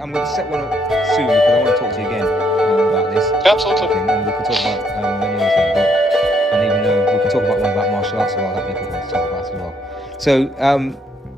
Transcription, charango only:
0.14 A4 D5 F#5
0.34 D5 F#5
0.52 A4 D5 F#5
0.71 A4 D5 F#5
0.90 A4 D5 F#5
1.09 A4 D5 F#5
1.27 A4 D5 F#5
1.46 D5 F#5
1.65 A4 D5 F#5
1.84 D5 F#5
2.03 A4 D5 F#5
2.21 A4 D5 F#5
2.39 A4 D5 F#5
2.59 A4 D5 F#5
2.77 A4 D5 F#5
2.96 D5 F#5
3.16 A4 D5 F#5
3.34 D5 F#5
3.52 A4 D5 F#5
3.70 A4 D5 F#5
3.90 A4 D5 F#5
4.08 A4 D5 F#5
4.27 A4 D5 F#5
4.45 D5 F#5
4.65 B4 D5 F#5
4.85 D5 F#5
5.02 B4 D5 F#5
5.21 B4 D5 F#5
5.40 B4 D5 F#5
5.57 B4 D5 F#5
5.75 B4 D5 F#5
5.95 D5 F#5
6.14 B4 D5 F#5
6.32 D5 F#5
6.52 B4 D5 F#5
6.70 B4 D5 F#5
6.88 B4 D5 F#5
7.07 B4 D5 F#5
7.25 B4 D5 F#5
7.44 D5 F#5
7.64 B4 D5 F#5
7.82 D5 F#5
8.02 B4 D5 F#5
8.20 B4 D5 F#5
8.37 B4 D5 F#5
8.57 B4 D5 F#5
8.75 B4 D5 F#5
8.93 D5 F#5
9.12 B4 D5 F#5

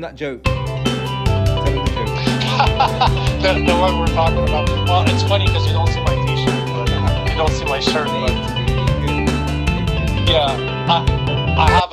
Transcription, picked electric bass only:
0.46 C2
1.26 G2
1.47 C2
1.67 C2
1.87 C2
2.67 C2
3.07 C2
3.27 D2
4.07 A1
4.27 D2
4.47 G#1
4.67 G1
5.47 G1
5.87 B1
6.07 C2
6.87 G2
7.08 C2
7.27 C2
7.47 C2
8.28 C2
8.68 C2
8.88 D2
9.68 A1
9.88 D2
10.08 G2
10.28 C2
11.08 C2
11.47 E2
11.68 F2

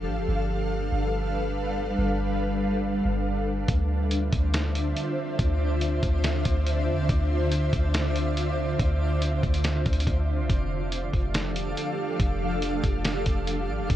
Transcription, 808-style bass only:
0.07 A1
0.18 F1
0.28 G1
0.92 G1
1.98 G1
3.05 G1
3.69 D2
4.33 D2
5.39 D2
6.03 D2
6.46 D2
6.88 F2
6.98 D2
7.09 D2
7.73 D2
8.79 D2
9.43 D2
9.86 D2
10.07 D2
10.39 C2
10.50 F1
11.13 F1
12.20 F1
12.84 F1
13.26 F1
13.69 A1
13.79 F1
13.90 G1

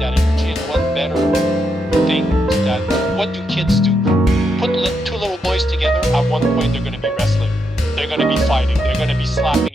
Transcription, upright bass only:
Already playing: C2
0.16 D2
0.56 muted upright bass stroke
0.75 E2
1.34 F#2
1.92 F2
2.50 G2
2.69 F2
2.89 D#2
3.08 F#2
3.67 A#2
4.26 F#2
4.85 D#2
5.23 muted upright bass stroke
5.43 C#2
6.02 B1
6.61 A#1
6.99 muted upright bass stroke
7.19 G#1
7.77 D#2
8.36 C#2
8.94 B1
9.53 D#2

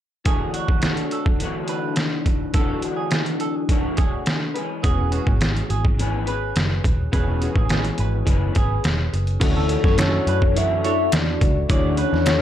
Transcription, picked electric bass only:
4.84 E1
5.27 G#1
5.70 G#1
6.57 F#1
6.85 D#1
7.13 E1
7.56 A1
7.99 G#1
8.27 F#1
8.56 G#1
8.85 E1
9.14 F#1
9.42 D2
9.84 F#2
10.27 F#2
11.13 E2
11.42 C#2
11.70 D2
12.13 E2

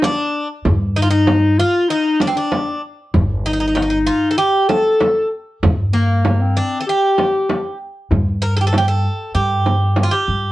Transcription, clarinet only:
0.03 D4
0.97 D#4
1.10 D#4
1.58 F4
1.89 D#4
2.20 D4
2.35 D4
3.45 D#4
4.38 G4
4.68 A4
5.93 A#3
6.41 C4
6.87 G4

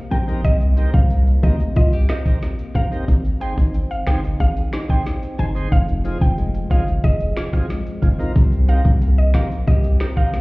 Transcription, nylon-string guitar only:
Already playing: C3 A#3 C4 G4
0.11 C4
0.44 C3
0.78 C4
1.10 A#3
1.43 C4
1.76 F4
1.93 G4
2.09 C4
2.42 A#3
2.75 C4
3.41 D#4
3.74 C4
4.07 D#4
4.40 G#4
4.73 D#4
5.06 C4
5.39 D#4
5.72 F2
6.05 C4
6.38 G#3
6.71 C4
7.04 G#4
7.37 C4
7.70 G#3
8.03 C4
8.36 C3
8.69 C4
9.02 A#3
9.35 C4
9.68 G4
10.01 C4
10.33 A#3

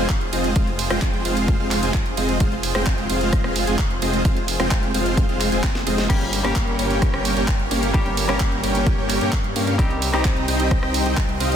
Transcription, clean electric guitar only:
6.09 G3 A#3 C#4 G4
6.43 G3 A#3 C#4 G4
7.94 G3 A#3 C#4 G4
8.28 G3 A#3 C#4 G4
9.78 G3 C4 D#4 G4
10.12 G3 C4 D#4 G4

